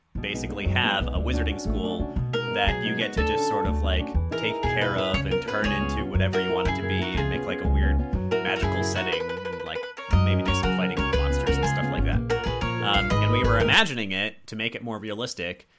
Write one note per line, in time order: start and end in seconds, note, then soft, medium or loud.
0.15 0.48 B1 medium
0.15 0.50 B2 soft
0.34 0.47 G#3 soft
0.34 0.48 B3 soft
0.34 0.48 D#4 soft
0.49 0.76 G#3 soft
0.49 0.77 B3 soft
0.49 0.77 D#4 soft
0.65 0.77 F#2 medium
0.65 0.98 F#3 soft
0.83 0.99 G#3 soft
0.83 0.99 B3 soft
0.83 1.00 D#4 soft
1.00 1.10 B1 soft
1.00 1.13 G#3 soft
1.00 1.13 B3 soft
1.00 1.13 D#4 soft
1.15 1.48 D2 medium
1.15 1.49 D3 medium
1.33 1.48 C#4 soft
1.33 1.48 D4 soft
1.33 1.48 F#4 soft
1.49 1.76 C#4 soft
1.49 1.76 D4 soft
1.49 1.76 F#4 soft
1.65 1.77 A1 medium
1.65 1.99 A3 soft
1.83 1.97 C#4 soft
1.83 1.97 D4 soft
1.83 1.98 F#4 soft
1.98 2.10 D3 soft
1.98 2.12 C#4 soft
1.98 2.12 D4 soft
1.98 2.12 F#4 soft
2.15 2.49 B2 soft
2.15 2.28 B2 medium
2.33 2.49 G#3 soft
2.33 2.49 B3 soft
2.33 2.49 D#4 soft
2.33 2.64 A#4 medium
2.50 2.77 G#3 soft
2.50 2.78 B3 soft
2.50 2.77 D#4 soft
2.67 2.99 B2 medium
2.67 2.99 F#3 medium
2.67 2.99 G#4 medium
2.85 3.00 G#3 soft
2.85 3.00 B3 soft
2.85 3.00 D#4 soft
3.01 3.14 G#3 soft
3.01 3.14 B3 soft
3.01 3.14 D#4 soft
3.01 3.15 F#4 soft
3.16 3.28 D2 medium
3.16 3.49 D3 medium
3.16 3.62 A4 medium
3.36 3.50 C#4 soft
3.36 3.51 D4 soft
3.36 3.51 F#4 soft
3.51 3.77 C#4 soft
3.51 3.78 D4 soft
3.51 3.78 F#4 soft
3.65 3.97 D2 medium
3.65 3.98 A3 medium
3.84 3.97 C#4 soft
3.84 3.97 D4 soft
3.84 3.98 F#4 soft
3.99 4.11 C#4 soft
3.99 4.11 D4 soft
3.99 4.12 F#4 soft
4.14 4.26 E2 medium
4.14 4.47 E3 medium
4.31 4.47 D#4 soft
4.31 4.47 E4 soft
4.31 4.47 G#4 soft
4.31 4.65 A#4 medium
4.48 4.75 D#4 soft
4.48 4.75 E4 soft
4.48 4.75 G#4 soft
4.63 4.96 E2 medium
4.63 4.96 B2 medium
4.63 4.80 G#4 medium
4.80 4.95 D#4 medium
4.80 4.95 E4 soft
4.80 4.95 G#4 medium
4.80 4.96 B4 medium
4.96 5.09 D#4 soft
4.96 5.10 E4 soft
4.96 5.10 G#4 medium
4.96 5.13 B4 medium
5.13 5.25 C#2 medium
5.13 5.47 C#3 medium
5.13 5.19 C#5 loud
5.29 5.44 B3 soft
5.29 5.44 C#4 soft
5.29 5.44 F4 soft
5.29 5.47 A#4 medium
5.45 5.74 B3 soft
5.45 5.74 C#4 soft
5.45 5.74 F4 soft
5.45 5.63 G#4 medium
5.45 5.63 B4 medium
5.62 5.97 C#2 medium
5.62 5.97 G#3 medium
5.62 6.00 G#4 medium
5.62 6.00 C#5 medium
5.81 5.97 B3 soft
5.81 5.97 C#4 soft
5.81 5.98 F4 soft
5.98 6.11 B3 soft
5.98 6.12 C#4 soft
5.98 6.12 F4 soft
6.14 6.26 F#2 medium
6.14 6.48 F#3 medium
6.32 6.47 E4 soft
6.32 6.48 F#4 soft
6.32 6.63 F#4 medium
6.32 6.48 A#4 soft
6.32 6.64 A#4 medium
6.48 6.76 E4 soft
6.48 6.76 F#4 soft
6.48 6.77 A#4 soft
6.65 6.98 F#2 medium
6.65 6.98 C#3 medium
6.65 6.97 E4 medium
6.65 6.98 G#4 medium
6.82 6.97 E4 soft
6.82 6.98 F#4 soft
6.82 6.98 A#4 soft
6.99 7.15 D#4 soft
6.99 7.12 E4 soft
6.99 7.12 F#4 soft
6.99 7.16 F#4 soft
6.99 7.12 A#4 soft
7.15 7.26 C#2 medium
7.15 7.48 C#3 medium
7.15 7.62 F4 soft
7.15 7.62 G#4 medium
7.34 7.47 B3 soft
7.34 7.48 C#4 soft
7.34 7.48 F4 soft
7.48 7.75 B3 soft
7.48 7.76 C#4 soft
7.48 7.76 F4 soft
7.65 7.97 C#2 medium
7.65 7.97 G#3 medium
7.82 7.97 B3 soft
7.82 7.98 C#4 soft
7.82 7.98 F4 soft
7.98 8.11 B3 soft
7.98 8.11 C#4 soft
7.98 8.11 F4 soft
8.13 8.25 F#2 medium
8.13 8.47 F#3 medium
8.31 8.46 E4 soft
8.31 8.46 F#4 soft
8.31 8.55 F#4 medium
8.31 8.55 A#4 medium
8.31 8.46 A#4 soft
8.47 8.74 E4 soft
8.47 8.74 F#4 soft
8.47 8.74 A#4 soft
8.56 8.62 F#4 medium
8.56 8.63 A#4 soft
8.62 8.95 F#2 medium
8.62 8.96 C#3 medium
8.62 8.94 E4 medium
8.62 8.95 G#4 medium
8.80 8.94 E4 soft
8.80 8.95 F#4 soft
8.80 8.96 A#4 medium
8.96 9.12 D#4 soft
8.96 9.09 E4 soft
8.96 9.11 F#4 medium
8.96 9.09 F#4 soft
8.96 9.10 A#4 soft
9.12 9.19 B4 medium
9.20 9.28 B4 medium
9.29 9.36 B4 medium
9.37 9.43 B4 soft
9.45 9.51 B4 medium
9.53 9.58 B4 medium
9.60 9.65 B4 soft
9.66 9.74 B4 soft
9.75 9.82 B4 medium
9.83 9.89 B4 medium
9.97 10.09 A#4 soft
9.97 10.12 C#5 medium
10.11 10.35 F#2 loud
10.11 10.47 F#3 medium
10.11 10.44 A#4 medium
10.11 10.45 D#5 medium
10.30 10.47 C#4 soft
10.30 10.47 F#4 soft
10.30 10.48 A#4 soft
10.46 10.58 F#2 medium
10.46 10.75 C#4 soft
10.46 10.75 F#4 soft
10.46 10.62 A#4 medium
10.46 10.76 A#4 soft
10.46 10.63 C#5 medium
10.62 10.95 C#3 medium
10.62 10.86 F#3 medium
10.62 10.95 F#4 medium
10.62 10.96 A#4 medium
10.81 10.96 C#4 medium
10.81 10.96 F#4 soft
10.81 10.97 A#4 medium
10.97 11.08 C#2 medium
10.97 11.10 C#4 soft
10.97 11.10 F#4 soft
10.97 11.11 A#4 medium
10.97 11.13 A#4 medium
10.97 11.12 C#5 medium
11.13 11.36 C#2 medium
11.13 11.46 C#3 medium
11.13 11.45 G#4 medium
11.13 11.44 B4 medium
11.29 11.45 B3 soft
11.29 11.45 C#4 soft
11.29 11.46 F4 medium
11.46 11.58 C#2 medium
11.46 11.74 B3 soft
11.46 11.73 C#4 soft
11.46 11.74 F4 medium
11.46 11.62 F#4 medium
11.46 11.63 A#4 medium
11.63 11.85 C#3 medium
11.63 11.96 G#3 medium
11.63 11.98 F4 medium
11.63 11.98 G#4 medium
11.81 11.96 B3 medium
11.81 11.96 C#4 soft
11.81 11.96 F4 medium
11.97 12.07 G#1 medium
11.97 12.10 B3 soft
11.97 12.10 C#4 soft
11.97 12.10 F4 medium
12.13 12.34 A#1 medium
12.13 12.45 A#3 medium
12.30 12.45 F4 soft
12.30 12.43 F#4 medium
12.30 12.44 A#4 medium
12.30 12.45 A#4 soft
12.30 12.46 C#5 medium
12.44 12.56 A#1 medium
12.44 12.73 F4 soft
12.44 12.59 G#4 medium
12.44 12.73 A#4 soft
12.44 12.61 B4 medium
12.44 12.73 C#5 medium
12.61 12.83 A#2 medium
12.61 12.94 F3 medium
12.61 12.92 A#4 medium
12.61 12.92 C#5 medium
12.79 12.95 F4 soft
12.79 12.94 A#4 soft
12.79 12.95 C#5 medium
12.94 13.05 A#1 medium
12.94 13.08 F4 soft
12.94 13.08 A#4 soft
12.94 13.09 C#5 medium
12.94 13.08 C#5 soft
12.94 13.09 F5 medium
13.10 13.33 G#1 loud
13.10 13.44 G#3 medium
13.10 13.42 B4 medium
13.10 13.42 D#5 medium
13.29 13.43 G#4 soft
13.29 13.43 A#4 soft
13.29 13.44 B4 soft
13.43 13.54 G#1 medium
13.43 13.71 G#4 soft
13.43 13.59 G#4 medium
13.43 13.71 A#4 soft
13.43 13.59 B4 medium
13.43 13.72 B4 soft
13.60 13.74 G#2 medium
13.60 13.74 D#3 medium
13.60 13.74 D#4 medium
13.60 13.74 A#4 medium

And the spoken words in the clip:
Basically, have a wizarding school that you get to just sort of like take care of and turn into whatever you want it to be and make like a weird magical setting and like maybe do some fighting of monsters and stuff like that. Um, and we were imagining it to make it more realistic.